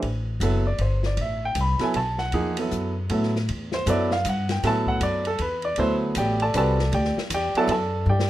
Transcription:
0.02 upright bass A1, ride
0.40 upright bass F#1, grand piano F#3 B3 E4 A4, hi-hat pedal, ride
0.67 grand piano D5
0.78 upright bass G1, grand piano C5, ride
1.03 grand piano D5, snare
1.17 upright bass A1, ride
1.21 grand piano E5
1.45 grand piano G5
1.55 upright bass C2, hi-hat pedal, ride
1.61 grand piano B5
1.79 grand piano F#3 B3 E4 A4, snare, ride
1.83 grand piano G#5
1.94 upright bass B1, grand piano A5, ride
2.18 grand piano F#5, snare
2.32 upright bass E2, grand piano F3 A#3 D#4 G#4, ride
2.57 grand piano F#3 B3 E4 A4, ride
2.71 upright bass F#2, hi-hat pedal
3.10 upright bass A2, grand piano F#3 B3 E4 A4, ride
3.23 snare
3.36 snare
3.49 upright bass E2, ride
3.72 grand piano C5, snare
3.86 upright bass F#2, grand piano F#3 B3 E4 A4 D5, hi-hat pedal, ride
4.11 grand piano F5, snare
4.25 upright bass G2, hi-hat pedal, ride
4.29 grand piano F#5
4.49 grand piano G5, snare, ride
4.63 upright bass A2, grand piano F#3 B3 E4 A4 A5, snare, ride
4.87 grand piano F#5, kick
5.01 upright bass F#2, grand piano D5, hi-hat pedal, ride
5.25 grand piano A4, ride
5.38 upright bass E2, grand piano B4, ride
5.62 grand piano D5, ride
5.76 upright bass D2, grand piano F#3 B3 E4 A4 C5, ride
6.15 upright bass A1, grand piano D5 G5, hi-hat pedal, ride
6.19 grand piano G4
6.40 grand piano A4 D5 A5, ride
6.54 upright bass C2, grand piano G3 C4 F#4 A4 B4 D5 A5, hi-hat pedal, ride
6.79 snare
6.92 upright bass D2, grand piano G4 D5 G5, ride
7.05 snare
7.17 muted upright bass stroke, snare
7.30 upright bass E2, hi-hat pedal, ride
7.34 grand piano G4 D5 G5
7.54 grand piano F#3 B3 E4 A4 D5 A5, muted upright bass stroke, ride
7.67 upright bass F#2, ride
7.72 grand piano A4 D5 A5
8.06 upright bass G2, grand piano D5 G5
8.10 grand piano G4
8.20 snare

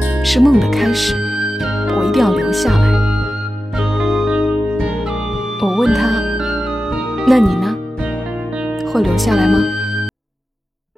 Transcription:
Already playing: upright bass C2, steel-string acoustic guitar G#3 C4 F4 G#4, harmonica C5, tin whistle G#6
0.01 clean electric guitar D#4, tambourine
0.53 upright bass G#1, steel-string acoustic guitar G#2 D#3 G#3 C4 D#4 G#4, clean electric guitar A#4
0.80 steel-string acoustic guitar G#3 C4 D#4 G#4, clean electric guitar G#4, tin whistle A#6
0.86 tin whistle G6
1.07 upright bass G#2, steel-string acoustic guitar G#3 C4 D#4 G#4
1.59 upright bass G#1, steel-string acoustic guitar G#2 D#3 G#3 C4, clean electric guitar D#4, tin whistle G6
1.64 steel-string acoustic guitar D#4 G#4, tin whistle F6
1.85 clean electric guitar F4, tin whistle F6
1.89 tin whistle D#6
2.14 clean electric guitar D#4
2.38 tin whistle G6 A#6
2.67 upright bass G#1, steel-string acoustic guitar G#2 D#3 G#3 C4 D#4 G#4, clean electric guitar A#4, tin whistle F6
2.93 steel-string acoustic guitar G#3 C4 D#4 G#4, clean electric guitar G#4
3.21 upright bass G#2, steel-string acoustic guitar G#3 C4 D#4 G#4
3.72 upright bass G#1, steel-string acoustic guitar G#2 D#3 G#3, clean electric guitar D#4, tin whistle F6
3.76 steel-string acoustic guitar C4 D#4 G#4, tin whistle D#6
4.00 clean electric guitar F4
4.27 clean electric guitar D#4
4.79 upright bass A#1, steel-string acoustic guitar A#2 F3 G#3 D4 G#4, clean electric guitar A#4
5.06 clean electric guitar G#4, tin whistle D6 E6
5.31 upright bass A#2, steel-string acoustic guitar F3 G#3 D4 G#4
5.85 upright bass A#1, steel-string acoustic guitar A#2 F3 G#3 D4, clean electric guitar D4, tin whistle G6
5.90 steel-string acoustic guitar G#4
6.13 clean electric guitar D#4
6.40 clean electric guitar D4, tin whistle F6
6.67 tin whistle D#6
6.91 upright bass A#1, steel-string acoustic guitar A#2 D#3 A#3 D#4 G4, clean electric guitar A#4
7.17 steel-string acoustic guitar A#3 D#4 G4, clean electric guitar G4
7.44 upright bass A#2, steel-string acoustic guitar D#3 A#3 D#4 G4
7.97 upright bass A#1, steel-string acoustic guitar A#2 D#3 A#3 D#4, clean electric guitar D#4
8.03 steel-string acoustic guitar G4
8.26 clean electric guitar F4
8.53 clean electric guitar D#4
9.04 upright bass G#1, steel-string acoustic guitar G#2 D#3 G#3 C4 D#4, clean electric guitar A#4
9.08 steel-string acoustic guitar G#4
9.31 clean electric guitar G#4, tin whistle G6
9.57 upright bass G#2, steel-string acoustic guitar G#3 C4 D#4
9.61 steel-string acoustic guitar G#4

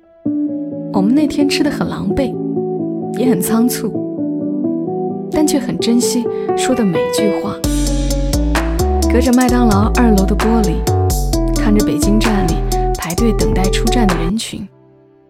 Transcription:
0.25 analog synth pad E3 A3 C#4 F#4, nylon-string guitar D4
0.48 nylon-string guitar C#4
0.72 nylon-string guitar C#4
0.95 nylon-string guitar D4
1.18 nylon-string guitar E4
1.41 nylon-string guitar F#4
1.64 nylon-string guitar E4
2.10 nylon-string guitar F#4
2.33 nylon-string guitar G4
2.56 nylon-string guitar F#4
2.79 nylon-string guitar E4
3.02 nylon-string guitar F#4
3.25 nylon-string guitar A4
3.48 nylon-string guitar F#4
3.95 analog synth pad G3 B3, nylon-string guitar E4
4.18 nylon-string guitar D4
4.41 nylon-string guitar D4
4.64 nylon-string guitar E4
4.87 nylon-string guitar F#4
5.10 nylon-string guitar G4
5.33 nylon-string guitar F#4
5.79 nylon-string guitar G4
6.02 nylon-string guitar A4
6.26 nylon-string guitar G4
6.48 nylon-string guitar F#4
6.72 nylon-string guitar G4
6.95 nylon-string guitar B4
7.18 nylon-string guitar E4
7.64 808-style bass F#1, nylon-string guitar D4, closed hi-hat, crash
7.87 nylon-string guitar C#4, closed hi-hat
8.10 nylon-string guitar C#4, closed hi-hat
8.33 808-style bass A1, nylon-string guitar D4, closed hi-hat
8.56 nylon-string guitar E4, clap, closed hi-hat
8.79 808-style bass C#2, nylon-string guitar F#4, closed hi-hat
9.02 nylon-string guitar E4, closed hi-hat
9.25 closed hi-hat
9.33 closed hi-hat
9.41 closed hi-hat
9.49 808-style bass F#1, nylon-string guitar F#4, closed hi-hat
9.71 808-style bass F#2, nylon-string guitar G4, closed hi-hat
9.83 808-style bass A1
9.94 nylon-string guitar F#4, closed hi-hat
10.18 nylon-string guitar E4, closed hi-hat
10.41 nylon-string guitar F#4, clap, closed hi-hat
10.64 nylon-string guitar A4, closed hi-hat
10.87 808-style bass F#2, nylon-string guitar F#4, closed hi-hat
11.10 808-style bass F#1, open hi-hat
11.33 808-style bass E1, nylon-string guitar E4, closed hi-hat
11.56 nylon-string guitar D4, closed hi-hat
11.68 808-style bass D1
11.79 nylon-string guitar D4, closed hi-hat
12.02 808-style bass E1, nylon-string guitar E4, closed hi-hat
12.25 nylon-string guitar F#4, clap, closed hi-hat
12.48 808-style bass E1, nylon-string guitar G4, closed hi-hat
12.72 nylon-string guitar F#4, closed hi-hat
12.95 closed hi-hat
13.02 closed hi-hat
13.10 closed hi-hat
13.18 808-style bass E1, nylon-string guitar G4, closed hi-hat
13.40 808-style bass E1, nylon-string guitar A4, closed hi-hat
13.52 808-style bass E1
13.64 nylon-string guitar G4, closed hi-hat
13.87 nylon-string guitar F#4, closed hi-hat
14.10 nylon-string guitar G4, clap, closed hi-hat

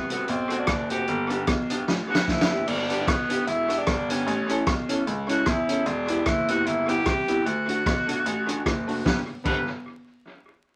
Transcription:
Already playing: grand piano C2, tenor saxophone B3
0.10 hollow-body jazz guitar A3 C4 F#4, tenor saxophone B3, closed hi-hat
0.28 grand piano B1, tenor saxophone C4, muted hollow-body jazz guitar stroke, closed hi-hat
0.50 hollow-body jazz guitar A3 C4 F#4, closed hi-hat
0.59 tenor saxophone D4
0.67 grand piano F#1, muted hollow-body jazz guitar stroke, kick, cross-stick, closed hi-hat
0.89 hollow-body jazz guitar A3 C4 F#4, tenor saxophone G4, closed hi-hat
1.08 grand piano G1, closed hi-hat
1.29 hollow-body jazz guitar B3 D4 G4, closed hi-hat
1.47 grand piano B1, kick, cross-stick, closed hi-hat
1.70 hollow-body jazz guitar B3 D4 G4, closed hi-hat
1.87 grand piano A1, muted hollow-body jazz guitar stroke, snare
2.09 hollow-body jazz guitar B3 D4 G4, tenor saxophone F#4
2.15 snare
2.28 grand piano F#1, tenor saxophone E4, kick, snare
2.41 snare
2.49 hollow-body jazz guitar B3 D4 G4
2.68 grand piano G1, tenor saxophone D4, crash
2.90 hollow-body jazz guitar B3 D4 G4, closed hi-hat
3.07 grand piano B1, tenor saxophone B3, kick, cross-stick, closed hi-hat
3.29 hollow-body jazz guitar B3 D4 G4, closed hi-hat
3.47 grand piano E1, tenor saxophone E4, muted hollow-body jazz guitar stroke, closed hi-hat
3.69 hollow-body jazz guitar B3 D4 G4, closed hi-hat
3.78 tenor saxophone D4
3.87 grand piano G1, muted hollow-body jazz guitar stroke, kick, cross-stick, closed hi-hat
4.09 hollow-body jazz guitar B3 D4 G4, tenor saxophone C#4, closed hi-hat
4.27 grand piano A1, closed hi-hat
4.49 hollow-body jazz guitar C#4 E4 A4, closed hi-hat
4.66 grand piano B1, kick, cross-stick, closed hi-hat
4.89 hollow-body jazz guitar C#4 E4 A4, closed hi-hat
5.06 grand piano C#2, muted hollow-body jazz guitar stroke, closed hi-hat
5.28 hollow-body jazz guitar C#4 E4 A4, tenor saxophone F#4, closed hi-hat
5.46 grand piano E2, tenor saxophone E4, kick, cross-stick, closed hi-hat
5.68 hollow-body jazz guitar C#4 E4 A4, closed hi-hat
5.86 grand piano E1, tenor saxophone D4, closed hi-hat
6.08 hollow-body jazz guitar B3 E4 G4, closed hi-hat
6.26 grand piano F#1, tenor saxophone E4, kick, cross-stick, closed hi-hat
6.48 hollow-body jazz guitar B3 E4 G4, tenor saxophone F#4, closed hi-hat
6.66 grand piano G1, tenor saxophone E4, muted hollow-body jazz guitar stroke, closed hi-hat
6.88 hollow-body jazz guitar B3 E4 G4, tenor saxophone G4, closed hi-hat
7.06 grand piano C2, tenor saxophone G4, muted hollow-body jazz guitar stroke, kick, cross-stick, closed hi-hat
7.28 hollow-body jazz guitar B3 E4 G4, closed hi-hat
7.46 grand piano D2, tenor saxophone F#4, closed hi-hat
7.68 hollow-body jazz guitar A3 D4 F#4, closed hi-hat
7.86 grand piano B1, kick, cross-stick, closed hi-hat
8.07 hollow-body jazz guitar A3 D4 F#4, closed hi-hat
8.25 grand piano A1, muted hollow-body jazz guitar stroke, closed hi-hat
8.47 hollow-body jazz guitar A3 D4 F#4, closed hi-hat
8.66 grand piano F#1, kick, cross-stick, closed hi-hat
8.87 hollow-body jazz guitar A3 D4 F#4, open hi-hat
9.05 grand piano G1, hollow-body jazz guitar B3 D4 G4, tenor saxophone B4, kick, snare
9.44 grand piano G1, hollow-body jazz guitar B3 D4 G4, tenor saxophone B4, kick, crash

